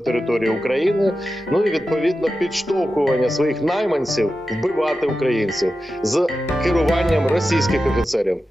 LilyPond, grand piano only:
\new Staff \with { instrumentName = "Grand piano" } { \time 4/4 \key c \mixolydian \tempo 4 = 149 <e e' e''>4 <g g' bes'>4 <e e' e''>8 <g g' bes'>4 <g g' b'>8~ | <g g' b'>8 <e e' e''>4 <g g' a'>4 <g g' a'>4 <d d' d''>8 | <d d' d''>4 <f f' a'>4 <d d' d''>8 <f f' a'>4 <f f' g'>8~ | <f f' g'>8 <d d' d''>4 <f f' g'>4 <f f' g'>4 <c c' c''>8 |
<c c' c''>8 <e e' g'>4 <e e' g'>4 <c c' c''>8 <e e' g'>8 <c c' c''>8 | }